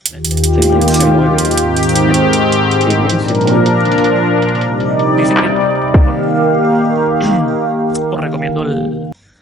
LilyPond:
<<
  \new Staff \with { instrumentName = "Analog synth pad" } { \time 4/4 \key ees \major \tempo 4 = 158 <ees, ees f' g'>1 | <aes, ees c' g'>1 | <bes, f d' bes'>1 | <c g ees' d''>2.~ <c g ees' d''>8 <ees bes g' f''>8~ |
<ees bes g' f''>1~ | <ees bes g' f''>1 | }
  \new DrumStaff \with { instrumentName = "Drums" } \drummode { \time 4/4 \tuplet 3/2 { hh16 r16 r16 hh16 hh16 hh16 } hh8 hh8 \tuplet 3/2 { hh16 hh16 hh16 hh16 r16 r16 r16 r16 r16 hh16 hh16 hh16 } | \tuplet 3/2 { hh16 r16 r16 hh16 hh16 hh16 } hh8 hh8 hh8 hh8 hh16 hh16 hh8 | \tuplet 3/2 { hh16 r16 r16 hh16 hh16 hh16 } hh8 hh8 \tuplet 3/2 { hh16 hh16 hh16 hh16 r16 r16 r16 r16 r16 hh16 hh16 hh16 } | hh8 hh8 \tuplet 3/2 { hh16 r16 r16 hh16 hh16 hh16 } <hc hh>32 hh32 hh32 hh32 hh32 hh32 hh32 hh32 \tuplet 3/2 { hh16 hh16 hh16 <cymc bd>16 r16 r16 } |
r4 r4 r4 r4 | r4 r4 r4 r4 | }
>>